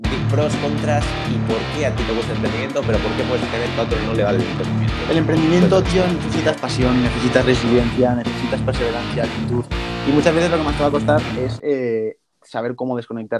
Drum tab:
RD |x-x-x-x-x-x-x-x-|x-x-x-x-x-x-x-x-|x-x-x-x-x-x-x-x-|x-x-x-x-x-x-----|
HH |----------------|----------------|----------------|----------------|
SD |----o-------o---|----o-----o-o---|----o--o----o---|----o-----o-o--o|
BD |o-------o-------|o-------o-------|o-------o-------|o-------o-o--oo-|

RD |----------------|----------------|
HH |o---o---o---o---|o---o---o---o---|
SD |----o-----o-o---|----o-------o---|
BD |o-------o-------|o-------o-------|